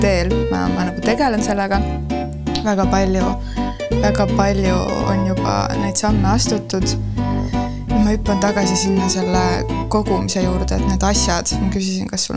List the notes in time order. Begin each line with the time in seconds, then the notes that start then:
Already playing: C2 C5
0.30 C3 G3 A#3 D#4 G4 A#4
0.54 D5
0.65 G1 D3 F3 B3 D4 G4
1.02 D3 F3 B3 D4 G4
1.37 D3 F3 B3 D4 G4
1.73 D2 D3 F3 C4 D4 G#4
2.10 D3 F3 C4 D4 G#4
2.47 D3 F3 C4 D4 G#4
2.83 G1 D3 G3 B3 D4 G4
3.20 D3 G3 B3 D4 G4
3.56 D3 G3 B3 D4 G4
3.80 D5
3.91 C2 C3 G3 A#3 D#4 G4 C5
4.28 C3 G3 A#3 D#4 G4
4.65 C3 G3 A#3 D#4 G4 D#5
4.88 C#5
5.00 A1 E3 G3 C#4 E4 A4
5.37 E3 G3 C#4 E4 A4
5.73 E3 G3 C#4 E4 A4
6.08 G#1 C3 F3 C4 D4 G#4
6.45 A#1 C3 F3 C4 D4 G#4
6.80 G#1 C3 F3 C4 D4 G#4
7.16 G1 D3 G3 B3 D4 G4
7.53 G1 D3 G3 B3 D4 G4
7.88 F1 D3 G3 B3 D4 G4
8.25 E2 E3 G3 B3 F#4 B4
8.48 A4
8.61 E3 G3 B3 F#4
8.85 G4
8.96 E3 G3 B3 F#4
9.22 A4
9.33 A1 E3 G3 C4 E4 A4
9.69 E3 G3 C4 E4 A4
10.05 E3 G3 C4 E4 A4
10.41 C2 C3 G3 B3 E4 G4
10.78 C3 G3 B3 E4 G4
11.14 C3 G3 B3 E4 G4
11.51 B1 B2 F#3 A3 D#4 F#4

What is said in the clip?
teel, ma, ma nagu tegelen sellega. väga palju, väga palju on juba neid samme astutud. nüüd ma hüppan tagasi sinna selle kogumise juurde, et need asjad, ma küsisin, kas sul